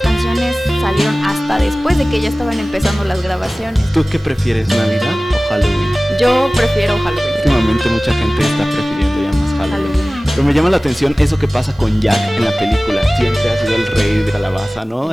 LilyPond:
<<
  \new Staff \with { instrumentName = "Electric slide guitar" } { \time 12/8 \key g \major \tempo 4. = 65 f'8 c''8 f'8 d'2. r4. | r4. d''8 f'8 d''8 f'8 d''8 f'8 d''8 f'8 d''8 | f'8 c''8 f'8 d'2. r4. | r4. f''16 a'16 d''16 f''16 a'16 d''16 f''16 a'16 d''8 b'2 | }
  \new Staff \with { instrumentName = "Fingered electric bass" } { \clef bass \time 12/8 \key g \major d,4 d,8 d4. d,4. d,4. | g,,4 g,,8 g,4. g,,4. g,,4. | d,4 d,8 d4. d,4. d,4. | g,,4 g,,8 g,4. g,,4. g,,4. | }
  \new DrumStaff \with { instrumentName = "Drums" } \drummode { \time 12/8 <bd cymr>8 cymr8 cymr8 <cymr sn>8 cymr8 <bd cymr>8 <bd cymr>8 cymr8 cymr8 <cymr sn>8 cymr8 <cymr sn>8 | <bd cymr>8 cymr8 cymr8 <cymr sn>8 cymr8 <bd cymr>8 <bd cymr>8 cymr8 cymr8 <cymr sn>8 cymr8 cymr8 | <bd cymr>8 cymr8 cymr8 <cymr sn>8 cymr8 <bd cymr>8 <bd cymr>8 cymr8 <bd cymr>8 <cymr sn>8 cymr8 <cymr sn>8 | <bd cymr>8 cymr8 cymr8 <cymr sn>8 cymr8 <bd cymr>8 <bd cymr>8 cymr8 cymr8 <cymr sn>8 cymr8 cymr8 | }
>>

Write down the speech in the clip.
canciones salieron hasta después de que ya estaban empezando las grabaciones. ¿Tú qué prefieres, Navidad o Halloween? Yo prefiero Halloween. Últimamente mucha gente está prefiriendo ya más Halloween. Halloween, Pero me llama la atención eso que pasa con Jack en la película. Siempre ha sido el rey de calabaza, ¿no?